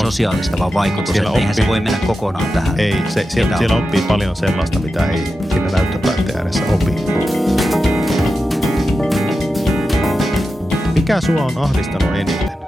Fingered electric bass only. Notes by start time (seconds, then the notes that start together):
Already playing: B1
0.20 E2
0.32 muted fingered electric bass stroke
0.46 E2
0.85 G#2
1.11 E2
1.61 F#2
2.02 F#2
2.15 muted fingered electric bass stroke
2.28 F#2
2.54 E3
2.92 E2
3.32 C#2
3.58 E2
3.69 E2
4.10 B1
4.38 E2
4.48 muted fingered electric bass stroke
4.61 E2
4.99 G#2
5.26 E2
5.77 F#2
6.18 F#2
6.30 muted fingered electric bass stroke
6.43 F#2
6.69 E3
7.06 E2
7.47 C#2
7.73 E2
7.84 E2
8.25 B1
8.50 E2
8.63 muted fingered electric bass stroke
8.76 E2
9.14 G#2
9.39 E2
9.92 F#2
10.33 F#2
10.45 muted fingered electric bass stroke
10.60 F#2
10.86 E3
11.24 E2
11.64 C#2
11.90 E2
12.00 E2
12.41 B1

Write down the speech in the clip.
sosiaalistava vaikutus, siellä että oppii, eihän se voi mennä kokonaan tähän. Ei, se, siellä, siellä oppii paljon sellaista, mitä ei siinä näyttöpäätteen ääressä opi. Mikä sua on ahdistanut eniten?